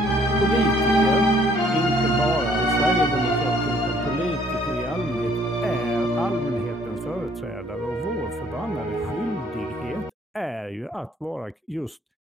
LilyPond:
<<
  \new Staff \with { instrumentName = "Violin section" } { \time 3/4 \key bes \phrygian \tempo 4 = 72 g'''2 f'''4 | ges'''4 f'''4 dis'''4 | d'''2~ d'''8 r8 | ges''2. | }
  \new Staff \with { instrumentName = "Violin section" } { \time 3/4 \key bes \phrygian g''2 f''4 | ges''4 f''4 dis''4 | d''2~ d''8 r8 | bes'2. | }
  \new Staff \with { instrumentName = "Cello section" } { \time 3/4 \key bes \phrygian g'2 f'4 | ges'4 f'4 dis'4 | d'2~ d'8 r8 | bes'4 aes'4 ges'4 | }
  \new Staff \with { instrumentName = "Viola section" } { \time 3/4 \key bes \phrygian <a ees'>2 <a ees'>4 | <bes d'>4 <bes d'>4 <fis dis'>4 | <bes f'>2~ <bes f'>8. r16 | ees'2. | }
  \new Staff \with { instrumentName = "Double bass section" } { \clef bass \time 3/4 \key bes \phrygian c,2. | bes,,2 b,,4 | bes,,2~ bes,,8. r16 | ees,2. | }
>>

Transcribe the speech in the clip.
politiker, inte bara Sverigedemokrater utan politiker i allmänhet, är allmänhetens företrädare och vår förbannade skyldighet är ju att vara just